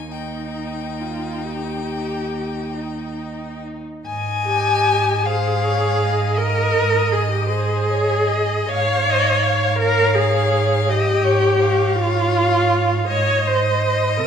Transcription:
Already playing: D#2 A#3 D#4 G#5
0.12 D#4 G5
1.00 F4
1.45 G4
2.74 D#4
4.06 G#2 D#5 G#5
4.45 G4
5.23 G#4 C5 F5
5.64 C#5
6.03 D#5
6.37 A#4 D#5
7.12 G#4
7.31 G4
7.49 G#4 C5
7.90 C#5
8.27 D#5
8.69 G#2 C#5 F5
9.10 D#5
9.43 F5
9.78 A#4 C#5 F5
10.15 G#4
10.88 G4 D#5
11.23 C#5
11.59 C#5 F5
11.96 F4
13.07 G#2 C#5 D#5
13.46 C5
14.19 C3 A#4

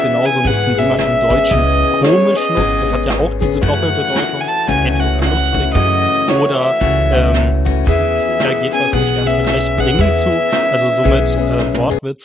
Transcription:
Already playing: E3 B3 C#4 G#4 E5
0.23 G#5, closed hi-hat, shaker
0.43 G#1 C#3 E3 B3 C#4 G#4 F#5, kick, closed hi-hat, shaker
0.60 shaker
0.76 B3 C#4 G#4 E5, closed hi-hat, shaker
0.86 shaker
0.96 E5, snare, closed hi-hat, shaker
1.29 B3 C#4 G#4, kick, closed hi-hat, shaker
1.49 C#2 C#3 E3 B3 C#4 G#4 D#5, kick, closed hi-hat, shaker
1.67 shaker
1.83 closed hi-hat, shaker
1.93 shaker
2.03 E3 B3 C#4 G#4 C#5, snare, closed hi-hat, shaker
2.20 shaker
2.35 B3 C#4 G#4 D#5, closed hi-hat, shaker
2.46 shaker
2.55 G#1 C#3 E3 B3 C#4 G#4, kick, closed hi-hat, shaker
2.73 shaker
2.88 B3 C#4 G#4, closed hi-hat, shaker
3.10 snare, closed hi-hat, shaker
3.41 B3 C#4 G#4, kick, closed hi-hat, shaker
3.53 shaker
3.61 F#2 C#3 E3 A3 C#4 F#4 F#5, kick, closed hi-hat, shaker
3.95 closed hi-hat, shaker
4.05 shaker
4.13 E3 A3 C#4 F#4, snare, closed hi-hat, shaker
4.41 G#5
4.48 A5, closed hi-hat, shaker
4.66 C#2 F#2 C#3 E3 A3 C#4 F#4 G#5, kick, closed hi-hat, shaker
4.85 shaker
4.92 G#5
5.00 E3 A3 C#4 F#4 F#5, closed hi-hat, shaker
5.12 shaker
5.21 F#5, snare, closed hi-hat, shaker
5.53 E3 A3 C#4 F#4, kick, closed hi-hat, shaker
5.74 F#2 C#3 E3 A3 C#4 F#4 D#5, kick, closed hi-hat, shaker
6.07 closed hi-hat, shaker
6.18 shaker
6.27 E3 A3 C#4 F#4 C#5, snare, closed hi-hat, shaker
6.60 E5, closed hi-hat, shaker
6.80 C#2 F#2 C#3 E3 A3 C#4 F#4, kick, closed hi-hat, shaker
6.97 shaker
7.13 E3 A3 C#4 F#4, closed hi-hat
7.23 shaker
7.33 snare, closed hi-hat, shaker
7.65 E3 A3 C#4 F#4, kick, closed hi-hat, shaker
7.85 E2 E3 B3 C#4 G#4 E5, kick, closed hi-hat, shaker
8.18 closed hi-hat, shaker
8.29 shaker
8.39 E3 B3 C#4 G#4, snare, closed hi-hat, shaker
8.71 B3 C#4 G#4 G#5, closed hi-hat, shaker
8.91 B1 E3 B3 C#4 G#4 F#5, kick, closed hi-hat, shaker
9.08 shaker
9.23 C#4 G#4, closed hi-hat, shaker
9.27 B3 E5
9.33 shaker
9.43 snare, closed hi-hat, shaker
9.76 B3 C#4 G#4 F#5, kick, closed hi-hat, shaker
9.96 E2 E3 B3 C#4 G#4, kick, closed hi-hat, shaker
10.01 E5
10.13 shaker
10.29 closed hi-hat, shaker
10.40 shaker
10.49 E3 B3 C#4 G#4, snare, closed hi-hat, shaker
10.82 closed hi-hat, shaker
10.93 shaker
11.03 B1 E3 B3 C#4 G#4, kick, closed hi-hat, shaker
11.20 shaker
11.36 B3 C#4 G#4, closed hi-hat, shaker
11.46 shaker
11.57 snare, shaker
11.74 high tom, shaker
11.90 B3 C#4 G#4, mid tom, shaker

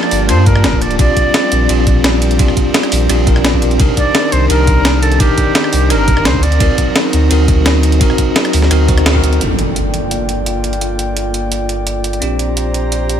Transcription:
Already playing: F3 A#3 D4 F4 G4 A4 D5 A5
0.03 cross-stick
0.11 G1, open hi-hat
0.27 G2 A#3 D4 F4 C5 A5, cross-stick, closed hi-hat, ride bell
0.46 A#4, kick, closed hi-hat
0.56 cross-stick
0.64 D1, snare, closed hi-hat, ride bell
0.73 kick
0.82 D5, closed hi-hat
0.91 closed hi-hat
0.97 A#1 G3 C4 D4 F4 G4 A#4 D5, kick, closed hi-hat, ride bell
1.17 kick, closed hi-hat
1.34 snare, closed hi-hat, ride bell
1.52 A#1, closed hi-hat
1.67 A#1 C4 D4 F4 G4, closed hi-hat, ride bell
1.87 kick, closed hi-hat
2.04 snare, closed hi-hat, ride bell
2.22 closed hi-hat
2.31 closed hi-hat
2.38 C4 D4 F4 G4, kick, closed hi-hat, ride bell
2.48 cross-stick
2.57 kick, closed hi-hat
2.74 snare, closed hi-hat, ride bell
2.83 cross-stick, closed hi-hat
2.92 A#1, open hi-hat
3.09 A#1 C4 D4 F4 G4, cross-stick, closed hi-hat, ride bell
3.26 C4 D4 F4 A#4, kick, closed hi-hat
3.36 cross-stick
3.45 snare, closed hi-hat, ride bell
3.53 C4 D4 F4 G4, kick
3.62 closed hi-hat
3.71 closed hi-hat
3.78 C2 D#3 D4 D#4 G4 A#4, kick, closed hi-hat, ride bell
3.97 D5, kick, closed hi-hat
4.15 snare, closed hi-hat, ride bell
4.32 C2 C5, closed hi-hat
4.48 C2 D4 D#4 G4 A#4, closed hi-hat, ride bell
4.67 kick, closed hi-hat
4.85 snare, closed hi-hat, ride bell
5.02 A4, closed hi-hat
5.12 closed hi-hat
5.18 D4 D#4 G4 A#4, kick, closed hi-hat, ride bell
5.38 kick, closed hi-hat
5.55 snare, closed hi-hat, ride bell
5.64 cross-stick
5.73 C2, open hi-hat
5.89 G1 D4 D#4 G4 A#4, cross-stick, closed hi-hat, ride bell
6.08 kick, closed hi-hat
6.17 cross-stick
6.25 D2 C5, snare, closed hi-hat, ride bell
6.34 kick
6.43 F#3 D#4 D5, closed hi-hat
6.52 closed hi-hat
6.59 D2 C4 D#4 F#4 A#4, kick, closed hi-hat, ride bell
6.78 kick, closed hi-hat
6.96 snare, closed hi-hat, ride bell
7.13 D2, closed hi-hat
7.29 D2 C4 D#4 F#4 A#4, closed hi-hat, ride bell
7.48 kick, closed hi-hat
7.66 snare, closed hi-hat, ride bell
7.83 closed hi-hat
7.92 closed hi-hat
7.99 C4 D#4 F#4 A#4, kick, closed hi-hat, ride bell
8.10 cross-stick
8.18 kick, closed hi-hat
8.36 snare, closed hi-hat, ride bell
8.45 cross-stick, closed hi-hat
8.53 D2, open hi-hat
8.62 snare
8.70 D2 C4 D#4 F#4 A#4, cross-stick, closed hi-hat, ride bell
8.88 C4 D#4 F#4 C5, kick, closed hi-hat
8.98 cross-stick, closed hi-hat
9.06 snare, closed hi-hat, ride bell
9.14 C4 D#4 F#4 A#4, kick
9.24 closed hi-hat
9.33 closed hi-hat
9.39 G1 A#3 D4 F4 A4 D5 G5, closed hi-hat, impact
9.59 closed hi-hat
9.76 closed hi-hat
9.94 closed hi-hat
10.11 closed hi-hat
10.29 closed hi-hat
10.46 closed hi-hat
10.64 closed hi-hat
10.73 closed hi-hat
10.81 closed hi-hat
10.99 closed hi-hat
11.17 closed hi-hat
11.34 closed hi-hat
11.52 closed hi-hat
11.69 closed hi-hat
11.87 closed hi-hat
12.04 closed hi-hat
12.13 closed hi-hat
12.20 A#1 C4 D4 F4 G4 C5 A#5, closed hi-hat
12.39 closed hi-hat
12.57 closed hi-hat
12.74 closed hi-hat
12.92 closed hi-hat
13.09 closed hi-hat

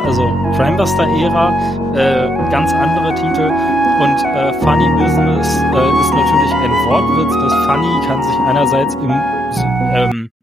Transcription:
0.04 F#1 F#2 A#5
0.25 A#3
0.44 E4 G#5
0.64 C#5
0.81 F#4 A#5
1.02 A#3
1.22 E4 G#5
1.42 A#3
1.61 G#3
1.80 A#3
1.99 C#5 F#5
2.20 F#4
2.36 E2 G#5
2.57 C#4
2.77 E4
2.95 E5
3.11 F#4 F#5
3.31 C#4
3.49 E4 G#5
3.69 C#4
3.86 B3
4.05 C#4
4.24 E5 F#5
4.44 F#4
4.61 D#1 D#2 A#5
4.80 C#4
5.00 F#4 F#5
5.18 F5
5.35 G#4 G#5
5.54 C#4
5.72 F#4 C#6
5.93 C#4
6.12 B3 A#5
6.33 C#4
6.50 F5 B5
6.71 G#4
6.90 A#2 C#6
7.10 C#4
7.30 F#4 D#6
7.52 F5
7.74 G#4 B5
7.95 C#4
8.17 F#4 A#5
8.40 C#4
8.63 B3
8.86 C#4
9.09 F5 G#5
9.33 G#4
9.56 B1 F#5
9.81 B3
10.04 F#4

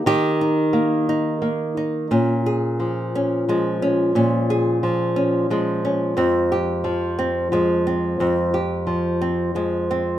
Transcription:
Already playing: A#3
0.06 D#3 G4
0.41 D#4
0.73 A#3
1.09 D#4
1.42 A#3
1.77 D#4
2.11 A#2 C#4
2.46 G#4
2.80 F3
3.15 C#4
3.49 F3 G#3
3.82 C#4
4.15 A#2 C#4
4.50 G#4
4.83 F3
5.16 C#4
5.50 F3 G#3
5.85 C#4
6.17 F2 C4
6.52 G4
6.84 F3
7.19 C4
7.52 F3 G#3
7.87 C4
8.20 F2 C4
8.54 G4
8.87 F3
9.21 C4
9.55 F3 G#3
9.91 C4

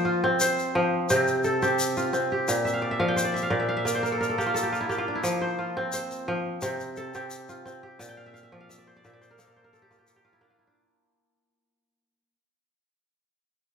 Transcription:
Already playing: F3 A#3 C5 F5 G5
0.05 F4
0.24 C4
0.40 C5, shaker
0.59 shaker
0.75 F3
1.10 C3 C4, shaker
1.28 shaker
1.44 A4, shaker
1.62 C4 G4, shaker
1.79 shaker
1.97 F4, shaker
2.13 C4, shaker
2.32 G4
2.48 A#2, shaker
2.65 E5, shaker
2.73 F5
2.82 D5
2.91 E5
3.00 F3 F5
3.08 G5
3.16 C5, shaker
3.25 D5
3.34 E5, shaker
3.43 F5
3.50 A#2 D5
3.60 E5
3.69 F5
3.77 E5
3.85 A#3 D5, shaker
3.95 C5
4.03 A#4, shaker
4.12 A4
4.21 A#4, shaker
4.30 A4
4.38 A#3 G4, shaker
4.46 F4
4.54 A4, shaker
4.63 G4
4.72 F4, shaker
4.81 E4
4.89 A#3 G4, shaker
4.98 F4
5.08 D4
5.15 E4
5.24 F3, shaker
5.41 C5
5.59 F4
5.77 C4
5.93 C5, shaker
6.11 shaker
6.28 F3
6.62 C3 C4, shaker
6.80 shaker
6.96 A4, shaker
7.14 C4 G4, shaker
7.31 shaker
7.49 F4, shaker
7.65 C4, shaker
7.83 G4
7.99 A#2 A5, shaker
8.09 G5
8.17 F5
8.26 E5
8.34 F5, shaker
8.43 E5
8.52 F3 D5
8.61 F5
8.69 E5, shaker
8.78 D5
8.87 C5
8.96 D5
9.05 A#2 E5, shaker
9.13 D5
9.21 C5, shaker
9.31 A#4
9.38 A#3 A4, shaker
9.47 A#4
9.56 C5
9.64 A#4
9.73 A4, shaker
9.82 G4
9.91 A#3 F4, shaker
9.99 G4
10.07 A4, shaker
10.16 G4
10.25 F4
10.33 E4
10.41 A#3 D4
10.50 F4
10.59 E4
10.67 D4

